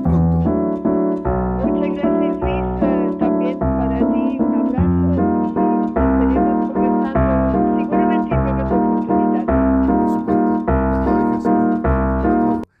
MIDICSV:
0, 0, Header, 1, 2, 480
1, 0, Start_track
1, 0, Tempo, 392927
1, 67, Time_signature, 3, 2, 24, 8
1, 15436, End_track
2, 0, Start_track
2, 0, Title_t, "Grand piano"
2, 0, Program_c, 0, 0
2, 66, Note_on_c, 0, 40, 56
2, 481, Note_off_c, 0, 40, 0
2, 549, Note_on_c, 0, 54, 44
2, 554, Note_on_c, 0, 62, 40
2, 557, Note_on_c, 0, 57, 42
2, 562, Note_on_c, 0, 64, 53
2, 872, Note_off_c, 0, 54, 0
2, 874, Note_off_c, 0, 62, 0
2, 876, Note_off_c, 0, 57, 0
2, 879, Note_off_c, 0, 64, 0
2, 1034, Note_on_c, 0, 54, 49
2, 1035, Note_on_c, 0, 57, 43
2, 1040, Note_on_c, 0, 64, 54
2, 1043, Note_on_c, 0, 62, 46
2, 1355, Note_off_c, 0, 54, 0
2, 1355, Note_off_c, 0, 57, 0
2, 1357, Note_off_c, 0, 64, 0
2, 1359, Note_off_c, 0, 62, 0
2, 1524, Note_on_c, 0, 35, 63
2, 1931, Note_off_c, 0, 35, 0
2, 1994, Note_on_c, 0, 57, 41
2, 1999, Note_on_c, 0, 54, 49
2, 2002, Note_on_c, 0, 62, 44
2, 2005, Note_on_c, 0, 64, 46
2, 2314, Note_off_c, 0, 57, 0
2, 2317, Note_off_c, 0, 54, 0
2, 2319, Note_off_c, 0, 62, 0
2, 2320, Note_off_c, 0, 64, 0
2, 2481, Note_on_c, 0, 54, 49
2, 2481, Note_on_c, 0, 57, 43
2, 2486, Note_on_c, 0, 62, 45
2, 2487, Note_on_c, 0, 64, 57
2, 2798, Note_off_c, 0, 54, 0
2, 2798, Note_off_c, 0, 57, 0
2, 2801, Note_off_c, 0, 62, 0
2, 2801, Note_off_c, 0, 64, 0
2, 2952, Note_on_c, 0, 35, 60
2, 3364, Note_off_c, 0, 35, 0
2, 3436, Note_on_c, 0, 54, 48
2, 3437, Note_on_c, 0, 57, 43
2, 3442, Note_on_c, 0, 64, 54
2, 3444, Note_on_c, 0, 62, 41
2, 3756, Note_off_c, 0, 54, 0
2, 3756, Note_off_c, 0, 57, 0
2, 3758, Note_off_c, 0, 64, 0
2, 3760, Note_off_c, 0, 62, 0
2, 3916, Note_on_c, 0, 54, 46
2, 3922, Note_on_c, 0, 57, 43
2, 3922, Note_on_c, 0, 62, 43
2, 3924, Note_on_c, 0, 64, 51
2, 4235, Note_off_c, 0, 54, 0
2, 4238, Note_off_c, 0, 57, 0
2, 4239, Note_off_c, 0, 62, 0
2, 4239, Note_off_c, 0, 64, 0
2, 4409, Note_on_c, 0, 36, 54
2, 4813, Note_off_c, 0, 36, 0
2, 4887, Note_on_c, 0, 57, 44
2, 4890, Note_on_c, 0, 60, 41
2, 4894, Note_on_c, 0, 58, 43
2, 4895, Note_on_c, 0, 62, 41
2, 4901, Note_on_c, 0, 64, 48
2, 5201, Note_off_c, 0, 57, 0
2, 5202, Note_off_c, 0, 60, 0
2, 5204, Note_off_c, 0, 58, 0
2, 5205, Note_off_c, 0, 62, 0
2, 5208, Note_off_c, 0, 64, 0
2, 5365, Note_on_c, 0, 57, 45
2, 5367, Note_on_c, 0, 58, 43
2, 5372, Note_on_c, 0, 62, 42
2, 5375, Note_on_c, 0, 60, 41
2, 5377, Note_on_c, 0, 64, 49
2, 5680, Note_off_c, 0, 57, 0
2, 5681, Note_off_c, 0, 58, 0
2, 5683, Note_off_c, 0, 62, 0
2, 5685, Note_off_c, 0, 60, 0
2, 5686, Note_off_c, 0, 64, 0
2, 5837, Note_on_c, 0, 41, 64
2, 6246, Note_off_c, 0, 41, 0
2, 6317, Note_on_c, 0, 55, 51
2, 6323, Note_on_c, 0, 58, 46
2, 6330, Note_on_c, 0, 63, 44
2, 6330, Note_on_c, 0, 65, 54
2, 6635, Note_off_c, 0, 55, 0
2, 6638, Note_off_c, 0, 58, 0
2, 6641, Note_off_c, 0, 63, 0
2, 6641, Note_off_c, 0, 65, 0
2, 6792, Note_on_c, 0, 55, 54
2, 6792, Note_on_c, 0, 58, 47
2, 6798, Note_on_c, 0, 63, 48
2, 6805, Note_on_c, 0, 65, 57
2, 7112, Note_off_c, 0, 55, 0
2, 7112, Note_off_c, 0, 58, 0
2, 7115, Note_off_c, 0, 63, 0
2, 7119, Note_off_c, 0, 65, 0
2, 7280, Note_on_c, 0, 36, 68
2, 7280, Note_on_c, 0, 48, 64
2, 7687, Note_off_c, 0, 36, 0
2, 7687, Note_off_c, 0, 48, 0
2, 7761, Note_on_c, 0, 55, 51
2, 7763, Note_on_c, 0, 63, 45
2, 7767, Note_on_c, 0, 58, 44
2, 7768, Note_on_c, 0, 65, 59
2, 8076, Note_off_c, 0, 55, 0
2, 8077, Note_off_c, 0, 63, 0
2, 8079, Note_off_c, 0, 58, 0
2, 8079, Note_off_c, 0, 65, 0
2, 8246, Note_on_c, 0, 55, 54
2, 8250, Note_on_c, 0, 58, 49
2, 8253, Note_on_c, 0, 63, 47
2, 8257, Note_on_c, 0, 65, 59
2, 8558, Note_off_c, 0, 55, 0
2, 8560, Note_off_c, 0, 58, 0
2, 8562, Note_off_c, 0, 63, 0
2, 8564, Note_off_c, 0, 65, 0
2, 8734, Note_on_c, 0, 36, 68
2, 9133, Note_off_c, 0, 36, 0
2, 9204, Note_on_c, 0, 55, 54
2, 9205, Note_on_c, 0, 58, 45
2, 9212, Note_on_c, 0, 63, 49
2, 9212, Note_on_c, 0, 65, 58
2, 9517, Note_off_c, 0, 55, 0
2, 9517, Note_off_c, 0, 58, 0
2, 9520, Note_off_c, 0, 65, 0
2, 9521, Note_off_c, 0, 63, 0
2, 9667, Note_on_c, 0, 55, 51
2, 9673, Note_on_c, 0, 63, 50
2, 9676, Note_on_c, 0, 58, 51
2, 9680, Note_on_c, 0, 65, 61
2, 9988, Note_off_c, 0, 55, 0
2, 9991, Note_off_c, 0, 63, 0
2, 9992, Note_off_c, 0, 58, 0
2, 9994, Note_off_c, 0, 65, 0
2, 10152, Note_on_c, 0, 48, 63
2, 10155, Note_on_c, 0, 36, 64
2, 10561, Note_off_c, 0, 48, 0
2, 10563, Note_off_c, 0, 36, 0
2, 10632, Note_on_c, 0, 55, 53
2, 10636, Note_on_c, 0, 65, 54
2, 10638, Note_on_c, 0, 63, 46
2, 10639, Note_on_c, 0, 58, 48
2, 10950, Note_off_c, 0, 55, 0
2, 10952, Note_off_c, 0, 65, 0
2, 10953, Note_off_c, 0, 63, 0
2, 10954, Note_off_c, 0, 58, 0
2, 11098, Note_on_c, 0, 55, 52
2, 11109, Note_on_c, 0, 58, 49
2, 11110, Note_on_c, 0, 63, 48
2, 11115, Note_on_c, 0, 65, 58
2, 11423, Note_off_c, 0, 55, 0
2, 11429, Note_off_c, 0, 58, 0
2, 11429, Note_off_c, 0, 63, 0
2, 11432, Note_off_c, 0, 65, 0
2, 11580, Note_on_c, 0, 36, 65
2, 11581, Note_on_c, 0, 48, 61
2, 11995, Note_off_c, 0, 36, 0
2, 11995, Note_off_c, 0, 48, 0
2, 12069, Note_on_c, 0, 55, 51
2, 12071, Note_on_c, 0, 63, 50
2, 12073, Note_on_c, 0, 58, 46
2, 12075, Note_on_c, 0, 65, 56
2, 12389, Note_off_c, 0, 55, 0
2, 12390, Note_off_c, 0, 63, 0
2, 12391, Note_off_c, 0, 58, 0
2, 12392, Note_off_c, 0, 65, 0
2, 12550, Note_on_c, 0, 55, 56
2, 12554, Note_on_c, 0, 58, 51
2, 12559, Note_on_c, 0, 63, 52
2, 12561, Note_on_c, 0, 65, 61
2, 12870, Note_off_c, 0, 55, 0
2, 12871, Note_off_c, 0, 58, 0
2, 12874, Note_off_c, 0, 63, 0
2, 12875, Note_off_c, 0, 65, 0
2, 13041, Note_on_c, 0, 36, 70
2, 13447, Note_off_c, 0, 36, 0
2, 13509, Note_on_c, 0, 55, 55
2, 13513, Note_on_c, 0, 63, 48
2, 13515, Note_on_c, 0, 58, 50
2, 13520, Note_on_c, 0, 65, 59
2, 13829, Note_off_c, 0, 55, 0
2, 13832, Note_off_c, 0, 58, 0
2, 13832, Note_off_c, 0, 63, 0
2, 13835, Note_off_c, 0, 65, 0
2, 13984, Note_on_c, 0, 58, 52
2, 13986, Note_on_c, 0, 55, 52
2, 13992, Note_on_c, 0, 63, 52
2, 13998, Note_on_c, 0, 65, 62
2, 14307, Note_off_c, 0, 58, 0
2, 14308, Note_off_c, 0, 55, 0
2, 14311, Note_off_c, 0, 63, 0
2, 14314, Note_off_c, 0, 65, 0
2, 14466, Note_on_c, 0, 36, 68
2, 14879, Note_off_c, 0, 36, 0
2, 14942, Note_on_c, 0, 55, 54
2, 14951, Note_on_c, 0, 58, 52
2, 14955, Note_on_c, 0, 63, 49
2, 14956, Note_on_c, 0, 65, 58
2, 15267, Note_off_c, 0, 55, 0
2, 15271, Note_off_c, 0, 58, 0
2, 15273, Note_off_c, 0, 63, 0
2, 15274, Note_off_c, 0, 65, 0
2, 15436, End_track
0, 0, End_of_file